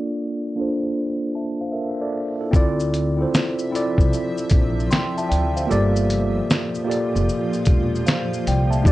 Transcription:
Already playing: A#3 D4 F4 A4 D5
0.56 A#3 D4 F4 A4
0.61 C5
1.35 E5 A5
1.61 C5 F5
1.72 A#4 E5
2.01 A4 D5
2.41 E4 A4
2.51 D2 C3 F3 C4 E4 F4 A4 E5, kick, shaker
2.56 D5
2.80 shaker
2.94 closed hi-hat, shaker
3.17 C4 E4 F4 A4
3.22 C5
3.34 snare, shaker
3.59 shaker
3.71 C4 E4 F4 A4
3.75 D5, closed hi-hat, shaker
3.98 C2, kick, shaker
4.13 shaker
4.38 shaker
4.50 A#1, kick, closed hi-hat, shaker
4.80 shaker
4.91 G5 C6, snare, shaker
5.18 E5 A5, shaker
5.29 D2 D5 G5, closed hi-hat, shaker
5.56 C5 F5, shaker
5.67 G1 A#2 F3 A#3 F4 G4 A4
5.71 D5, shaker
5.96 shaker
6.10 closed hi-hat, shaker
6.50 snare, shaker
6.75 shaker
6.84 A#3 F4 G4 A4
6.90 D5, closed hi-hat, shaker
7.15 F1, shaker
7.29 shaker
7.53 shaker
7.65 E1, kick, closed hi-hat, shaker
7.95 shaker
8.06 C5 F5, snare, shaker
8.33 shaker
8.47 C2 D5 G5, closed hi-hat, shaker
8.71 E5 A5, shaker
8.82 F1 A3 D#4 F4 G4, kick, shaker
8.88 D5

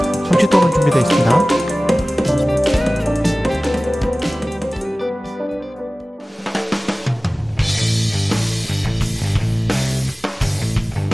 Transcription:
Already playing: D3 G3 B3 G4 D5 D6
0.04 closed hi-hat
0.14 G1, closed hi-hat
0.33 F1 C3 F3 G#3 F4 C5 C6, kick, closed hi-hat
0.43 closed hi-hat
0.52 B4 B5, snare, closed hi-hat
0.62 F1, kick, closed hi-hat
0.72 B4 C5 C6, closed hi-hat
0.82 closed hi-hat
0.92 C5 D5 D6, open hi-hat
1.01 closed hi-hat
1.08 C5 C6, snare, closed hi-hat
1.14 closed hi-hat
1.21 closed hi-hat
1.30 F1 B4 B5, kick, closed hi-hat
1.40 closed hi-hat
1.50 C5 C6, snare, closed hi-hat
1.60 closed hi-hat
1.69 D5, closed hi-hat
1.89 C2 C3 D#3 G3 C4 G4 C5, kick, closed hi-hat
1.99 closed hi-hat
2.08 D2, closed hi-hat
2.18 C3, kick, closed hi-hat
2.28 D4 D5, closed hi-hat
2.38 closed hi-hat
2.47 D5
2.57 closed hi-hat
2.64 C4 C5 D#5, snare, closed hi-hat
2.70 closed hi-hat
2.77 closed hi-hat
2.86 C2, kick, closed hi-hat
2.96 closed hi-hat
3.06 D4 D5, closed hi-hat
3.16 closed hi-hat
3.25 G2, closed hi-hat
3.45 C2 C4 C5, kick, closed hi-hat
3.55 closed hi-hat
3.64 B3 B4, snare, closed hi-hat
3.74 C2, kick, closed hi-hat
3.84 C4 B4 C5, closed hi-hat
3.94 C3, closed hi-hat
4.03 C2 B3 B4 C5, kick
4.13 closed hi-hat
4.19 snare, closed hi-hat
4.26 closed hi-hat
4.32 closed hi-hat
4.42 C2, kick, closed hi-hat
4.52 closed hi-hat
4.62 C2 C4 C5, kick, closed hi-hat
4.71 closed hi-hat
4.81 G3 G4, closed hi-hat
5.01 D3 B3 B4
5.39 D4 D5
5.59 C5
5.79 B3 B4 D5
6.18 D4 D5
6.56 C3 F3 G#3 C4 F4 C5
6.76 B3 B4
6.95 C4 B4 C5
7.15 D4 C5 D5
7.34 C4 C5
7.54 B3 B4
7.74 C4 C5
7.93 D5

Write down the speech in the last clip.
정치토론 준비되어 있습니다.